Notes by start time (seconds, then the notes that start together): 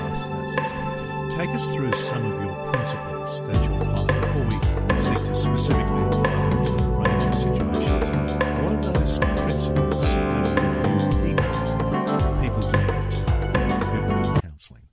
Already playing: D2 D3 G3 A3 C4 G4 A4 C5 A5
0.58 cross-stick
1.39 D5
1.93 cross-stick
2.74 cross-stick
3.52 G1 D3 G3 A3 B3 F#4 A4 B4, kick, open hi-hat, shaker
3.70 shaker
3.81 high bongo, shaker
3.97 open hi-hat, shaker
4.09 cross-stick, open hi-hat, low conga, shaker
4.23 high bongo, shaker
4.36 shaker
4.51 open hi-hat, shaker
4.62 G1, kick, open hi-hat, shaker
4.77 high bongo, shaker
4.88 D3 G3 A3 B3 F#4, kick, cross-stick, low conga, shaker
5.03 D3 G3 A3 B3 F#4, open hi-hat, shaker
5.15 open hi-hat, high bongo, shaker
5.32 shaker
5.43 D3 G3 A3 B3 F#4, shaker
5.58 open hi-hat, shaker
5.68 G1 D3 G3 A3, kick, open hi-hat, high bongo, low conga, shaker
5.73 B3 F#4
5.86 shaker
5.98 shaker
6.12 open hi-hat, high bongo, shaker
6.25 cross-stick, open hi-hat, shaker
6.40 shaker
6.51 B1, low conga, shaker
6.66 open hi-hat, high bongo, shaker
6.78 kick, open hi-hat, shaker
6.94 shaker
7.03 D3 G3 A3, cross-stick, high bongo, shaker
7.08 B3 F#4
7.20 open hi-hat, shaker
7.32 open hi-hat, low conga, shaker
7.48 shaker
7.59 D2, high bongo, shaker
7.73 D3 G3 A3 B3 E4, open hi-hat, shaker
7.85 D2 D3 G3 A3 C4 D4 G4 C5, kick, open hi-hat, shaker
8.02 high bongo, shaker
8.13 low conga, shaker
8.28 open hi-hat, shaker
8.41 cross-stick, open hi-hat, shaker
8.56 high bongo, shaker
8.68 shaker
8.83 open hi-hat, shaker
8.95 D2, kick, open hi-hat, high bongo, low conga, shaker
9.10 shaker
9.20 D3 G3 A3 C4 G4, kick, cross-stick, shaker
9.35 D3 G3 A3 C4 G4, open hi-hat, shaker
9.49 open hi-hat, high bongo, shaker
9.65 shaker
9.75 D3 G3 A3 C4 G4, low conga, shaker
9.91 open hi-hat, high bongo, shaker
10.00 D2 D3 G3 A3, kick, open hi-hat, shaker
10.05 C4 G4
10.19 shaker
10.31 shaker
10.45 open hi-hat, high bongo, shaker
10.57 cross-stick, open hi-hat, low conga, shaker
10.73 shaker
10.84 G2, high bongo, shaker
10.99 open hi-hat, shaker
11.11 kick, open hi-hat, shaker
11.27 shaker
11.38 A1, kick, cross-stick, high bongo, low conga, shaker
11.53 open hi-hat, shaker
11.66 open hi-hat, shaker
11.80 high bongo, shaker
11.91 D3 G3 A3 C4 F#4, shaker
12.06 D3 G3 A3 C4 A4, open hi-hat, shaker
12.18 G1 D3 G3 A3 B3 F#4 A4 B4 F#5, kick, open hi-hat, shaker
12.35 shaker
12.47 high bongo, shaker
12.62 open hi-hat, shaker
12.74 cross-stick, open hi-hat, low conga, shaker
12.89 high bongo, shaker
13.01 shaker
13.15 open hi-hat, shaker
13.27 G1, kick, open hi-hat, shaker
13.42 high bongo, shaker
13.54 D3 G3 A3 B3 F#4, kick, cross-stick, low conga, shaker
13.68 D3 G3 A3 B3 F#4, open hi-hat, shaker
13.81 open hi-hat, high bongo, shaker
13.97 shaker
14.07 D3 G3 A3 B3 F#4, shaker
14.24 open hi-hat, shaker
14.33 G1 D3 G3 A3, kick, open hi-hat, high bongo, low conga, shaker
14.37 B3